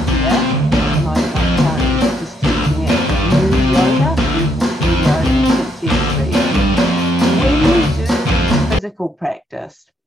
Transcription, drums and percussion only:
0.07 kick, tambourine
0.29 snare, open hi-hat, tambourine
0.72 kick, snare, open hi-hat
0.94 tambourine
1.15 snare, open hi-hat, tambourine
1.36 kick, tambourine
1.57 snare, open hi-hat, tambourine
1.79 kick, tambourine
2.00 snare, open hi-hat, tambourine
2.44 kick, snare, open hi-hat, tambourine
2.64 tambourine
2.87 snare, open hi-hat, tambourine
3.09 kick, tambourine
3.30 snare, open hi-hat, tambourine
3.51 kick, tambourine
3.73 snare, open hi-hat, tambourine
3.95 tambourine
4.16 kick, snare, open hi-hat
4.39 tambourine
4.60 snare, open hi-hat, tambourine
4.82 kick, tambourine
5.03 snare, open hi-hat, tambourine
5.25 kick, tambourine
5.46 snare, open hi-hat, tambourine
5.90 kick, snare, open hi-hat
6.10 tambourine
6.32 snare, open hi-hat, tambourine
6.54 kick, tambourine
6.76 snare, open hi-hat, tambourine
6.97 tambourine
7.19 snare, open hi-hat, tambourine
7.42 kick
7.64 kick, snare, open hi-hat
7.83 tambourine
8.06 snare, open hi-hat, tambourine
8.26 kick, tambourine
8.48 snare, open hi-hat, tambourine
8.70 kick, tambourine

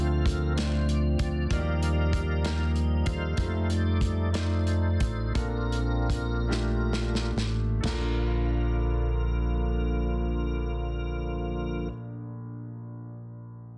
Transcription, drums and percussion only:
0.26 kick, closed hi-hat
0.58 snare, closed hi-hat
0.89 closed hi-hat
1.19 kick, closed hi-hat
1.51 kick, closed hi-hat
1.83 closed hi-hat
2.13 kick, closed hi-hat
2.45 snare, closed hi-hat
2.76 closed hi-hat
3.06 kick, closed hi-hat
3.37 kick, closed hi-hat
3.70 closed hi-hat
4.01 kick, closed hi-hat
4.34 snare, closed hi-hat
4.67 closed hi-hat
5.00 kick, closed hi-hat
5.35 kick, closed hi-hat
5.72 closed hi-hat
6.10 kick, closed hi-hat
6.51 snare
6.93 snare
7.15 snare
7.38 snare
7.84 snare, floor tom, crash

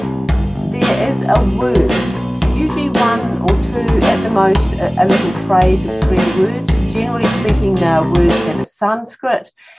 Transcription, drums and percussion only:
0.29 kick, open hi-hat
0.81 snare, open hi-hat
1.35 kick, open hi-hat
1.75 kick
1.89 snare, open hi-hat
2.42 kick, open hi-hat
2.94 snare, open hi-hat
3.48 kick, open hi-hat
3.88 kick
4.01 snare, open hi-hat
4.55 kick, open hi-hat
5.09 snare, open hi-hat
5.62 kick, open hi-hat
6.02 kick
6.17 snare, open hi-hat
6.69 kick, open hi-hat
7.23 snare, open hi-hat
7.49 kick
7.76 open hi-hat
8.15 kick
8.29 snare, open hi-hat

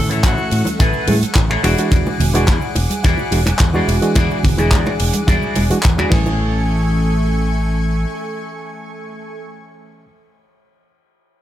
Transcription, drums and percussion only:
0.10 closed hi-hat, cabasa
0.24 kick, clap, closed hi-hat, ride, cabasa
0.38 high bongo, cabasa
0.51 open hi-hat, ride
0.65 closed hi-hat, high bongo, high conga, cabasa
0.80 kick, closed hi-hat, ride, cabasa
0.93 cabasa
1.07 open hi-hat, ride, high bongo, high conga
1.22 closed hi-hat, cabasa
1.35 kick, clap, closed hi-hat, ride, high bongo, cabasa
1.50 finger snap, cabasa
1.64 finger snap, open hi-hat, ride
1.78 closed hi-hat, high bongo, cabasa
1.91 kick, closed hi-hat, ride, cabasa
2.07 high bongo, cabasa
2.20 open hi-hat, ride, low conga
2.34 closed hi-hat, cabasa
2.47 kick, clap, closed hi-hat, ride, high bongo, cabasa
2.61 cabasa
2.75 open hi-hat, ride, high bongo
2.90 closed hi-hat, high conga, cabasa
3.04 kick, closed hi-hat, ride, cabasa
3.18 high bongo, cabasa
3.32 open hi-hat, ride
3.46 finger snap, closed hi-hat, high bongo, high conga, cabasa
3.59 kick, clap, closed hi-hat, ride, cabasa
3.74 cabasa
3.88 open hi-hat, ride, high bongo
4.02 closed hi-hat, cabasa
4.15 kick, closed hi-hat, ride, high bongo, cabasa
4.31 cabasa
4.43 kick, open hi-hat, ride, low conga
4.58 closed hi-hat, high bongo, cabasa
4.71 kick, clap, closed hi-hat, ride, cabasa
4.86 finger snap, high bongo, cabasa
5.00 open hi-hat, ride
5.13 closed hi-hat, high conga, cabasa
5.28 kick, closed hi-hat, ride, high bongo, high conga, cabasa
5.42 cabasa
5.55 open hi-hat, ride, high bongo, high conga
5.70 closed hi-hat, cabasa
5.83 kick, clap, closed hi-hat, ride, cabasa
5.98 finger snap, high bongo, cabasa
6.12 kick, crash, high conga
6.26 high bongo, cabasa

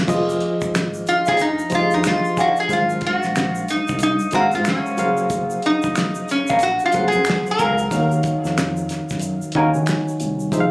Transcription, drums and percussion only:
0.08 kick, crash, shaker
0.29 shaker
0.40 closed hi-hat
0.61 kick, shaker
0.75 finger snap, snare, closed hi-hat, shaker
0.77 finger snap
0.94 shaker
1.07 closed hi-hat, shaker
1.26 kick, snare, shaker
1.37 closed hi-hat, shaker
1.59 shaker
1.70 kick, closed hi-hat, shaker
1.91 shaker
2.04 finger snap, snare, closed hi-hat, shaker
2.08 finger snap
2.25 shaker
2.37 kick, closed hi-hat, shaker
2.56 shaker
2.69 kick, closed hi-hat, shaker
2.90 shaker
3.01 kick, closed hi-hat
3.23 snare, shaker
3.36 finger snap, snare, closed hi-hat, shaker
3.38 finger snap
3.55 shaker
3.68 closed hi-hat, shaker
3.88 kick, shaker
3.99 closed hi-hat, shaker
4.19 shaker
4.31 kick, closed hi-hat, shaker
4.52 shaker
4.65 finger snap, snare, closed hi-hat, shaker
4.69 finger snap
4.86 shaker
4.98 closed hi-hat, shaker
5.17 shaker
5.30 kick, closed hi-hat, shaker
5.50 shaker
5.62 closed hi-hat
5.82 kick, shaker
5.96 finger snap, snare, closed hi-hat, shaker
5.99 finger snap
6.15 shaker
6.29 closed hi-hat, shaker
6.47 kick, shaker
6.59 closed hi-hat, shaker
6.79 shaker
6.92 kick, closed hi-hat, shaker
7.12 shaker
7.25 finger snap, closed hi-hat, shaker
7.30 finger snap, snare
7.46 shaker
7.59 kick, closed hi-hat, shaker
7.78 shaker
7.91 kick, closed hi-hat, shaker
8.12 shaker
8.23 kick, closed hi-hat, shaker
8.45 snare, shaker
8.58 finger snap, snare, closed hi-hat, shaker
8.59 finger snap
8.77 shaker
8.89 snare, closed hi-hat, shaker
9.09 kick, snare, shaker
9.19 closed hi-hat, shaker
9.42 shaker
9.52 kick, closed hi-hat
9.74 shaker
9.86 finger snap, snare, closed hi-hat, shaker
9.90 finger snap
10.08 shaker
10.20 closed hi-hat, shaker
10.40 shaker
10.52 kick, closed hi-hat, shaker

